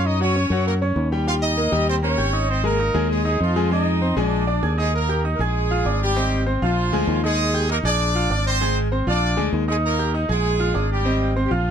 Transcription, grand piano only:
0.00 0.15 C#4 medium
0.00 0.15 C#5 medium
0.00 0.15 C#6 medium
0.20 0.33 F#3 medium
0.20 0.33 F#4 medium
0.20 0.33 F#5 medium
0.36 0.48 C#4 medium
0.36 0.48 C#5 medium
0.36 0.48 C#6 medium
0.52 0.76 F#3 medium
0.52 0.76 F#4 medium
0.52 0.76 F#5 medium
0.82 1.06 C#4 medium
0.82 1.07 C#5 medium
0.82 1.07 C#6 medium
1.12 1.24 G3 medium
1.12 1.25 G4 medium
1.12 1.25 G5 medium
1.27 1.52 G3 medium
1.27 1.52 G4 medium
1.27 1.52 G5 medium
1.57 1.70 A#3 medium
1.57 1.70 A#4 medium
1.57 1.70 A#5 medium
1.72 1.97 G3 loud
1.72 1.97 G4 loud
1.72 1.97 G5 loud
2.02 2.15 A#3 medium
2.02 2.15 A#4 medium
2.02 2.16 A#5 medium
2.17 2.30 G4 medium
2.17 2.31 G5 medium
2.17 2.31 G6 medium
2.33 2.58 D#4 medium
2.33 2.58 D#5 medium
2.33 2.59 D#6 medium
2.64 2.76 G#3 medium
2.64 2.77 G#4 medium
2.64 2.77 G#5 medium
2.79 2.92 D#4 medium
2.79 2.92 D#5 medium
2.79 2.92 D#6 medium
2.94 3.20 G#3 medium
2.94 3.20 G#4 medium
2.94 3.20 G#5 medium
3.25 3.50 D#4 medium
3.25 3.50 D#5 medium
3.25 3.50 D#6 medium
3.56 3.69 G#3 loud
3.56 3.69 G#4 medium
3.56 3.69 G#5 medium
3.71 3.96 G#3 medium
3.71 3.96 G#4 medium
3.71 3.97 G#5 medium
4.01 4.14 C4 medium
4.01 4.14 C5 medium
4.01 4.15 C6 medium
4.17 4.42 G#3 loud
4.17 4.42 G#4 medium
4.17 4.42 G#5 loud
4.47 4.60 D4 medium
4.47 4.60 D5 medium
4.47 4.60 D6 medium
4.63 4.75 G#4 medium
4.63 4.75 G#5 medium
4.63 4.76 G#6 medium
4.78 4.90 D#4 medium
4.78 4.91 D#5 medium
4.78 4.91 D#6 medium
5.09 5.21 G4 medium
5.09 5.22 G5 medium
5.09 5.22 G6 medium
5.24 5.37 D#4 medium
5.24 5.37 D#5 medium
5.24 5.37 D#6 medium
5.40 5.65 G#4 medium
5.40 5.65 G#5 medium
5.40 5.65 G#6 medium
5.71 5.83 F4 medium
5.71 5.83 F5 medium
5.71 5.83 F6 medium
5.86 6.11 D4 medium
5.86 6.11 D5 medium
5.86 6.11 D6 medium
6.16 6.41 C4 medium
6.16 6.41 C5 medium
6.16 6.42 D#5 medium
6.46 6.59 C4 medium
6.46 6.59 C5 medium
6.46 6.59 C6 medium
6.62 6.87 F4 medium
6.62 6.87 F5 medium
6.62 6.88 F6 medium
6.93 7.18 G#3 loud
6.93 7.18 G#4 loud
6.93 7.18 G#5 medium
7.23 7.48 D#4 medium
7.23 7.48 D#5 medium
7.23 7.49 D#6 medium
7.54 7.66 G4 medium
7.54 7.66 G5 medium
7.54 7.67 G6 medium
7.69 7.82 D#4 medium
7.69 7.82 D#5 medium
7.69 7.82 D#6 medium
7.85 8.10 G#4 medium
7.85 8.10 G#5 medium
7.85 8.10 G#6 medium
8.15 8.28 F4 medium
8.15 8.28 F5 medium
8.15 8.28 F6 medium
8.30 8.55 D4 medium
8.30 8.56 D5 medium
8.30 8.56 D6 medium
8.61 8.86 G#3 medium
8.61 8.86 G#4 medium
8.61 8.86 G#5 medium
8.91 9.04 C4 medium
8.91 9.04 C5 medium
8.91 9.04 C6 medium
9.07 9.32 F4 medium
9.07 9.32 F5 medium
9.07 9.32 F6 medium
9.37 9.62 G#3 medium
9.37 9.62 G#4 medium
9.37 9.63 G#5 medium
9.68 9.93 D#4 medium
9.68 9.93 D#5 medium
9.68 9.93 D#6 medium
9.99 10.11 G4 medium
9.99 10.12 G5 medium
9.99 10.12 G6 medium
10.14 10.27 D#4 medium
10.14 10.27 D#5 medium
10.14 10.27 D#6 medium
10.29 10.54 G#4 medium
10.29 10.54 G#5 medium
10.29 10.54 G#6 medium
10.60 10.72 F4 medium
10.60 10.72 F5 medium
10.60 10.73 F6 medium
10.74 11.00 D4 medium
10.74 11.00 D5 medium
10.74 11.00 D6 medium
11.05 11.30 C4 medium
11.05 11.31 C5 medium
11.05 11.31 D#5 medium
11.36 11.49 C4 medium
11.36 11.49 C5 medium
11.36 11.49 C6 medium
11.51 11.70 F4 medium
11.51 11.70 F5 medium
11.51 11.70 F6 medium

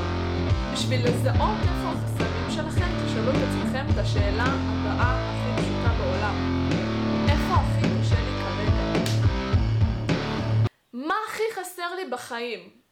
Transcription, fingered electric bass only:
0.00 0.46 F1 loud
0.50 0.76 C2 medium
0.79 1.04 D1 medium
1.06 1.32 D1 medium
1.35 1.61 D1 medium
1.64 1.90 C2 loud
1.91 2.17 D1 medium
2.19 2.46 F1 medium
2.47 2.73 D1 medium
2.77 3.29 D1 medium
3.31 3.58 G1 medium
3.61 3.87 D1 medium
3.91 4.16 D1 medium
4.17 4.98 F1 loud
5.02 5.54 A1 loud
5.60 5.86 G1 medium
5.87 6.67 F1 medium
6.73 7.25 D1 medium
7.28 7.54 D1 loud
7.56 7.82 D1 medium
7.86 8.11 D1 medium
8.12 8.64 G1 loud
8.68 8.94 A1 loud
8.97 9.23 D1 medium
9.25 9.51 C2 loud
9.53 9.79 D1 medium
9.82 10.07 D1 medium
10.10 10.35 D1 medium
10.39 10.64 D1 medium

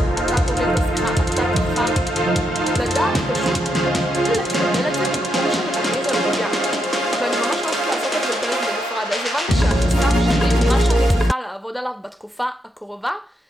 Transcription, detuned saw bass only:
0.00 0.55 F1 medium
0.57 1.15 F1 loud
1.17 1.55 F1 loud
1.56 2.14 F1 medium
2.16 2.84 F1 loud
2.86 3.14 F2 loud
3.15 3.73 C#2 medium
3.75 3.93 C#2 loud
3.95 4.53 C#2 loud
4.54 4.73 C#2 medium
4.74 5.32 C#2 medium
5.34 5.52 C#2 loud
5.54 6.12 C#2 medium
6.13 6.31 D#2 loud
6.33 6.71 D#2 medium
6.73 7.11 D#2 loud
7.13 7.51 D#2 loud
7.53 7.91 D#2 loud
7.92 8.10 D#2 medium
8.12 8.30 D#2 loud
8.32 8.50 D#2 medium
8.52 8.70 D#2 loud
9.51 10.09 A#1 loud
10.11 10.69 A#1 loud
10.70 11.08 A#1 loud
11.10 11.31 A#1 medium

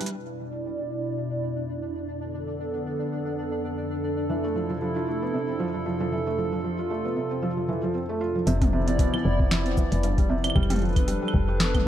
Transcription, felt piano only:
0.01 0.10 G3 medium
4.29 4.43 E3 medium
4.44 4.54 A3 medium
4.55 4.69 F3 medium
4.70 4.76 F3 medium
4.82 4.94 F3 medium
4.96 5.06 F4 medium
5.08 5.22 A3 medium
5.22 5.33 B3 medium
5.34 5.46 C3 medium
5.48 5.58 C4 medium
5.60 5.67 F3 loud
5.74 5.84 F3 medium
5.86 5.98 F3 medium
6.00 6.11 F3 loud
6.12 6.26 E3 medium
6.27 6.36 A3 medium
6.38 6.51 F3 medium
6.53 6.58 F3 medium
6.64 6.76 F3 medium
6.79 6.88 F4 medium
6.90 7.04 A3 medium
7.05 7.16 B3 medium
7.16 7.28 C3 medium
7.31 7.40 C4 medium
7.42 7.50 F3 medium
7.57 7.67 F3 medium
7.69 7.81 E3 loud
7.83 7.93 F3 medium
7.95 8.02 C4 medium
8.09 8.19 A3 medium
8.21 8.35 F4 medium
8.35 8.45 F3 medium
8.47 8.54 C3 loud
8.61 8.71 C3 medium
8.73 8.85 C3 loud
8.88 8.98 C3 loud
8.99 9.13 B2 medium
9.14 9.23 E3 medium
9.25 9.38 C3 medium
9.40 9.45 C3 medium
9.51 9.63 C3 medium
9.66 9.75 C4 medium
9.77 9.90 E3 medium
9.92 10.03 E3 medium
10.03 10.15 G2 medium
10.18 10.27 G3 medium
10.29 10.37 C3 loud
10.44 10.54 C3 medium
10.56 10.68 G3 loud
10.70 10.81 G3 loud
10.82 10.95 F3 medium
10.96 11.06 B3 medium
11.08 11.21 G3 medium
11.22 11.28 G3 medium
11.34 11.46 G3 medium
11.48 11.58 G4 medium
11.60 11.73 B3 medium
11.74 11.85 B3 medium

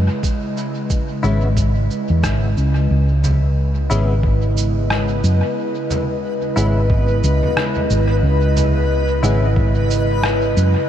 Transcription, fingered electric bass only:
1.24 1.88 G#1 medium
2.10 2.22 E2 medium
2.24 2.54 G#1 medium
2.57 2.87 C#2 medium
2.91 3.88 C#2 medium
3.91 5.21 G#1 medium
5.24 5.41 F#2 medium
6.57 7.21 G#1 medium
7.24 7.41 C#2 medium
7.90 8.20 G#1 medium
8.23 9.21 C#2 loud
9.23 10.54 G#1 loud
10.57 10.74 F#2 medium

